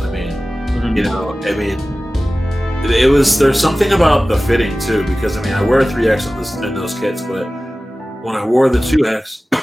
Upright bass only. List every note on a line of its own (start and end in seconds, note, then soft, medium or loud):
0.00 1.01 E1 medium
1.05 1.74 C2 medium
1.79 2.12 E1 medium
2.15 3.21 F1 medium
3.25 3.94 A#1 medium
3.97 4.31 F#1 medium
4.34 5.40 G1 loud
5.44 6.13 G1 medium
6.17 6.51 B1 medium
8.74 8.98 C2 medium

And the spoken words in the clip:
I mean, mhm. you know, I mean, it, it was there's something about the fitting too because I mean, I wear a three X in this in those kits, but when I wore the two X,